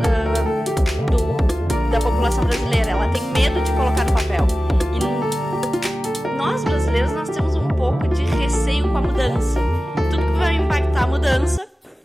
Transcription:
Already playing: D6
0.01 D2 D3 F3 A3 A4 E5 G5, kick, closed hi-hat
0.06 E4 A4
0.26 A#4
0.35 closed hi-hat
0.46 A4
0.66 G4, closed hi-hat
0.77 D2, kick, closed hi-hat
0.87 clap
0.97 D3
1.08 D2 A5, kick
1.18 closed hi-hat
1.29 D3
1.39 D2, kick
1.49 F4, cross-stick, closed hi-hat
1.60 F2
1.66 A#1 D3 F3 A#3 D5 A#5, closed hi-hat
1.70 F4 A#4 D5 D6
1.91 A4
2.01 closed hi-hat
2.11 D2
2.22 G4
2.27 A#1
2.32 closed hi-hat
2.42 A#1 F4, kick
2.52 G4, clap, closed hi-hat
2.63 D3
2.73 A#1 A4 G5, kick, closed hi-hat
2.84 closed hi-hat
2.94 A#4
3.04 F2
3.15 F5, cross-stick, open hi-hat
3.32 D2 D3 F3 A3 A4 E5 G5, kick, closed hi-hat
3.37 E4 A4
3.56 A#4
3.66 closed hi-hat
3.77 A4
3.97 G4, closed hi-hat
4.08 D2, kick, closed hi-hat
4.18 clap
4.39 D2 A5, kick
4.49 closed hi-hat
4.70 D2, kick
4.80 F4, cross-stick, closed hi-hat
4.98 D3 G3 A#3 G4 D5 G5 A#5, closed hi-hat
5.03 G4 D5
5.22 A4
5.32 closed hi-hat
5.53 G4
5.63 cross-stick, closed hi-hat
5.73 F4, closed hi-hat
5.83 G4, clap, closed hi-hat
6.04 A4, closed hi-hat
6.15 closed hi-hat
6.25 A#4
6.44 D3 G3 A#3 G4 A4
6.63 D2 D3 F3 A4 E5 A5 D6
6.68 A3 E4
6.88 A#4
7.08 A4
7.28 G4
7.39 D2
7.60 D3
7.70 D2
7.89 D3 F3 A3 E4
8.01 D2
8.11 F4
8.22 F2
8.29 A#1 D3 F3 A#3 A#4 D5
8.33 A#3 F4
8.53 A4
8.73 D2
8.84 G4
8.89 A#1
9.04 A#1 F4
9.15 G4
9.25 D3
9.35 A#1 A4
9.56 A#4
9.67 F2
9.94 D2 D3 F3 A4 E5
9.99 A3 E4
10.18 A#4
10.39 A4
10.59 G4
10.70 D2
11.01 D2
11.32 D2
11.43 F4

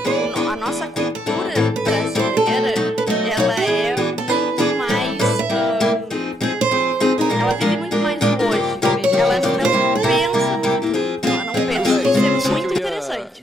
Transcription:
0.04 E3 B3 D4 G#4 D5
0.36 E3 B3 D4 G#4
0.66 E3 B3 D4 G#4
0.96 E3 B3 D4 G#4
1.15 A4
1.26 A2 E3 G3 C4 E4 A4
1.55 A2 E3 G3 C4 E4 A4
1.76 B4
1.85 A2 E3 G3 C4 E4 A4 D5
2.15 A2 E3 G3 C4 E4 A4
2.19 C5
2.37 A4
2.46 B2 F#3 A3 D#4 F#4
2.76 B2 F#3 A3 D#4 F#4
2.98 B4
3.06 B2 F#3 A3 D#4 F#4 D#5
3.37 B2 F#3 A3 D#4 F#4 C#5
3.57 G#4
3.67 E3 B3 D4 G#4
3.97 E3 B3 D4 F#4 G#4
4.18 A4
4.28 E3 B3 D4 G#4 B4
4.58 E3 B3 D4 G#4
4.88 A2 E3 G3 C4 E4 A4
5.19 A2 E3 G3 C4 E4 A4 B4
5.39 E5
5.50 C3 G3 A#3 E4 G4
5.80 C3 G3 A#3 E4 G4
6.10 F3 C4 D#4 G#4
6.41 F3 C4 D#4 G#4
6.61 C5
6.71 F3 C4 D#4 G#4
7.00 F3 C4 D#4 G#4
7.18 C4 D#4 G#4 A#4
7.30 A#2 F3 G#3 D4 F4 A#4
7.51 G#4
7.61 A#2 F3 G#3 D4 F4 A#4
7.91 A#2 F3 G#3 D4 F4 A#4
8.21 A#2 F3 G#3 D4 F4 A#4
8.39 G#3 D4 F4 A#4
8.51 G2 C#3 F3 A#3 F4 G4
8.82 G2 C#3 F3 A#3 F4 G4 A#4
9.04 C#5
9.13 G2 C#3 F3 A#3 F4 G4
9.43 G2 C#3 F3 A#3 F4 G4
9.61 F3 A#3 F4 G4
9.65 C5
9.73 C3 G3 A#3 E4 G4
9.95 A#4
10.03 C3 G3 A#3 E4 G4
10.33 C3 G3 A#3 E4 G4
10.63 C3 G3 A#3 E4 G4
10.82 A#3 E4 G4
10.94 F3 C4 F4 G#4
11.23 F3 C4 F4 G#4
11.27 F5
11.54 F3 C4 F4 G#4 D#5
11.75 F5
11.85 F3 C4 F4 G#4 D#5
12.02 C4 F4 G#4 C#5
12.14 C#3 G#3 C4 F4 G#4 C5
12.44 C#3 G#3 C4 F4 G#4
12.75 C#3

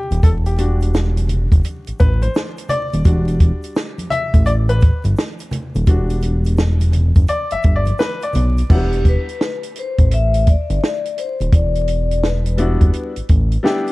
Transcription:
Already playing: G4
0.11 D#1, closed hi-hat, shaker
0.23 E1 A4, kick, closed hi-hat, shaker
0.46 G4, closed hi-hat, shaker
0.58 G3 D4 F#4, closed hi-hat, shaker
0.81 closed hi-hat, shaker
0.94 snare, shaker
1.17 closed hi-hat, high conga, shaker
1.29 closed hi-hat, low conga, shaker
1.52 F#1, kick, closed hi-hat, shaker
1.64 closed hi-hat, high conga, shaker
1.87 A1, closed hi-hat, shaker
1.99 A1 B4, kick, closed hi-hat, shaker
2.22 C5, closed hi-hat, high conga, shaker
2.34 snare, shaker
2.57 closed hi-hat, shaker
2.69 D5, closed hi-hat, low conga, shaker
2.93 D#1, closed hi-hat, shaker
3.05 E1 G3 D4 F#4, kick, closed hi-hat, shaker
3.28 closed hi-hat, shaker
3.40 kick, closed hi-hat, shaker
3.63 closed hi-hat, shaker
3.75 snare, shaker
3.98 closed hi-hat, high conga, shaker
4.10 E5, closed hi-hat, low conga, shaker
4.34 A1, kick, closed hi-hat, shaker
4.46 D5, closed hi-hat, high conga, shaker
4.68 B4, closed hi-hat, shaker
4.81 kick, closed hi-hat, shaker
5.04 G1, closed hi-hat, high conga, shaker
5.17 snare, shaker
5.39 closed hi-hat, shaker
5.51 closed hi-hat, low conga, shaker
5.75 D#1, closed hi-hat, shaker
5.87 E1 G3 D4 F#4, kick, closed hi-hat, shaker
6.10 closed hi-hat, shaker
6.21 closed hi-hat, shaker
6.45 closed hi-hat, shaker
6.57 snare, shaker
6.80 closed hi-hat, high conga, shaker
6.92 closed hi-hat, low conga, shaker
7.15 F#1, kick, closed hi-hat, shaker
7.27 D5, closed hi-hat, high conga, shaker
7.50 G1 E5, closed hi-hat, shaker
7.63 G1, kick, closed hi-hat, shaker
7.76 D5
7.86 closed hi-hat, high conga, shaker
7.98 B4, snare, shaker
8.21 D5, closed hi-hat, shaker
8.33 B1, closed hi-hat, low conga, shaker
8.57 closed hi-hat, shaker
8.69 E1 F#3 B3 D4 E4 G4 F#5, kick, crash
8.76 G3
8.92 closed hi-hat
9.05 B4, kick, closed hi-hat
9.29 closed hi-hat
9.41 snare
9.63 closed hi-hat
9.76 C5, closed hi-hat
9.98 A1, kick, closed hi-hat
10.11 E5, closed hi-hat
10.34 closed hi-hat
10.47 D5, kick, closed hi-hat
10.70 G1, closed hi-hat
10.84 D5, snare
11.05 closed hi-hat
11.18 C5, closed hi-hat
11.40 D#1, closed hi-hat
11.52 E1 D5, kick, closed hi-hat
11.75 closed hi-hat
11.88 closed hi-hat
12.11 closed hi-hat
12.23 B4, snare
12.46 closed hi-hat
12.57 G3 B3 D4 E4 F#4, closed hi-hat
12.81 F#1, kick, closed hi-hat
12.94 closed hi-hat
13.16 A1, closed hi-hat
13.29 A1, kick, closed hi-hat
13.52 closed hi-hat
13.63 G3 B3 D4 E4 G4, snare
13.87 closed hi-hat

